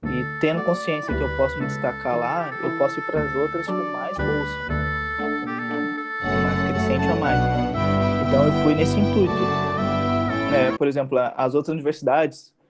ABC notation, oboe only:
X:1
M:3/4
L:1/16
Q:1/4=117
K:D
V:1 name="Oboe"
A4 d4 B4 | A6 G A4- A | A4 d4 B4 | A6 G A3 A2- |
A6 a2 f3 z | e4 e4 z4 | d4 e4 A3 c |]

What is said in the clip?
e tendo consciência que eu posso me destacar lá, eu posso ir para as outras com mais bolsa, né? Com, com, uma crescente a mais. Então eu fui nesse intuito. É, por exemplo, as outras universidades